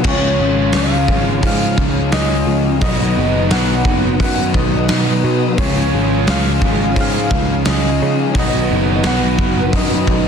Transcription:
0.03 C#2 C#3 F3 G#3 C#4 F4 G#4 C#5 F5 D#6, kick, crash
0.08 C#5
0.39 G#1 G#3
0.72 C#2 F3 G#3 C#4 F4, snare, open hi-hat
0.77 G#4 F5
1.08 G#1 G#3, kick
1.41 G#2 C#3 F3 G#3 C#4 F4 G#4, kick, open hi-hat
1.47 F5
1.77 C#2 D#4, kick
2.11 C#2 G#3 C#4 F4 G#4 D#5, snare, open hi-hat
2.47 C#2 F3
2.81 B1 B2 D#3 F#3 B3 D#4 F#4 B4 D#5 F#5, kick, open hi-hat
3.17 F#1 B3
3.50 B1 F#3 B3 D#4 B4 F#5, snare, open hi-hat
3.85 F#1 B3, kick
4.19 F#2 B2 D#3 F#3 B3 D#4 B4 F#5, kick, open hi-hat
4.54 B1 D#4 D#5, kick
4.88 B1 F#3 B3 D#4 B4, snare, open hi-hat
5.24 B2 F#3
5.57 C#2 C#3 F3 G#3 C#4 F4 G#4 C#5 F5, kick, open hi-hat
5.93 G#1 G#3
6.27 C#2 F3 G#3 C#4 F4 G#4 F5, snare, open hi-hat
6.62 G#1 G#3, kick
6.96 G#2 C#3 F3 G#3 C#4 F4 G#4, kick, open hi-hat
7.01 F5
7.31 C#2 D#4, kick
7.65 C#2 G#3 C#4 F4 G#4, snare, open hi-hat
7.69 D#5
8.00 C#3 F3
8.33 B1 B2 D#3 F#3 B3 D#4 F#4 B4 F#5, kick, open hi-hat
8.39 D#5
8.70 F#1 B3
9.03 B1 F#3 B3 D#4 B4 F#5, snare, open hi-hat
9.38 F#1 B3, kick
9.72 F#2 B2 D#3 F#3 B3 D#4 B4 D#5, kick, open hi-hat
10.07 B1 D#4, kick

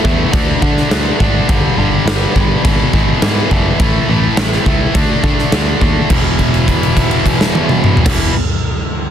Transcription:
0.04 E2 A2 E3 A3, kick
0.32 D2 D3 A3 D4, kick, crash
0.62 D3 A3 D4, kick
0.77 snare
0.89 D2 D3 A3 D4, snare, crash
1.19 G#1 D3 A3 D4, kick
1.47 G1 G2 D3 G3, kick, crash
1.77 G1 G2 D3 G3
2.05 G1 G2 D3 G3, snare, crash
2.34 G1 G2 D3 G3, kick
2.63 G#1 E2 B2 E3, kick, crash
2.93 G#1 E2 B2 E3, kick
3.22 E2 G#2 B2 E3, snare, crash
3.51 F#1 E2 B2 E3, kick
3.80 A1 A2 E3 A3, kick, crash
4.09 A1 A2 E3 A3
4.37 A1 A2 E3 A3, snare, crash
4.53 snare
4.66 C#2 A2 E3 A3, kick
4.95 D2 D3 A3 D4, kick, crash
5.23 D3 A3 D4, kick
5.39 snare
5.52 D2 D3 A3 D4, snare, crash
5.81 D#2 D3 A3 D4, kick
6.10 E1 E2 B2, kick, crash
6.14 E3
6.39 kick, crash
6.54 crash
6.68 kick, crash
6.83 crash
6.97 kick, crash
7.11 crash
7.26 kick, crash
7.41 snare
7.55 high tom
7.69 mid tom
7.84 mid tom
7.97 floor tom
8.04 E1 E2 B2, kick, snare, crash
8.09 E3

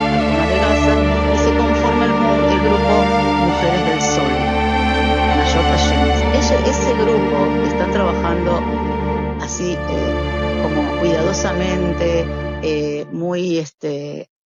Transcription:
Already playing: D2 D3 A3 D4 A4 F5
0.19 E5
1.02 G3 A#4 D5
1.45 A#4
2.26 D5
2.67 F5
3.50 D2 D3 A3 D4 A4 F#5
4.37 C4 G5
5.27 F#5
6.19 G3 A#3 A#4 D5
6.72 A#4
9.49 D2 D3 F3 A3 D4 D5

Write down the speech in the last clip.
algunas de Gaza, y se conforma el, grupo Mujeres del Sol, Nayot Hashemes. Ese, ese grupo que están trabajando así eh, como cuidadosamente, eh, muy, este,